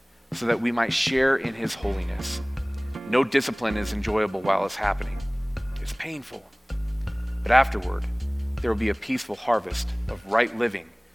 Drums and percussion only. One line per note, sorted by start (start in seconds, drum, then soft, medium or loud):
0.32 snare medium
0.51 snare medium
0.89 snare medium
1.07 snare medium
1.45 snare loud
1.64 snare medium
1.82 crash medium
2.02 closed hi-hat medium
2.19 closed hi-hat medium
2.39 closed hi-hat soft
2.57 kick loud
2.57 cross-stick loud
2.57 closed hi-hat medium
2.78 closed hi-hat medium
2.94 closed hi-hat medium
3.16 closed hi-hat soft
3.34 closed hi-hat medium
3.53 closed hi-hat medium
3.70 cross-stick medium
3.70 closed hi-hat medium
3.90 closed hi-hat soft
4.08 kick loud
4.08 cross-stick loud
4.08 closed hi-hat medium
4.28 closed hi-hat soft
4.46 closed hi-hat medium
4.65 closed hi-hat soft
4.83 closed hi-hat medium
5.02 closed hi-hat medium
5.20 closed hi-hat medium
5.57 kick loud
5.57 cross-stick loud
5.57 closed hi-hat loud
5.78 closed hi-hat soft
5.94 closed hi-hat medium
6.33 closed hi-hat medium
6.53 closed hi-hat medium
6.69 cross-stick medium
6.69 closed hi-hat medium
6.88 closed hi-hat soft
7.07 kick loud
7.07 cross-stick loud
7.07 closed hi-hat medium
7.27 closed hi-hat soft
7.45 open hi-hat soft
7.64 closed hi-hat soft
7.82 closed hi-hat medium
8.02 closed hi-hat medium
8.20 closed hi-hat medium
8.39 closed hi-hat soft
8.58 kick loud
8.58 cross-stick loud
8.58 closed hi-hat medium
8.78 closed hi-hat medium
8.94 closed hi-hat medium
9.15 cross-stick medium
9.15 closed hi-hat soft
9.34 closed hi-hat medium
9.54 closed hi-hat medium
9.71 cross-stick medium
9.71 closed hi-hat medium
10.08 kick loud
10.08 cross-stick loud
10.08 closed hi-hat medium
10.29 closed hi-hat soft
10.47 closed hi-hat medium
10.65 closed hi-hat soft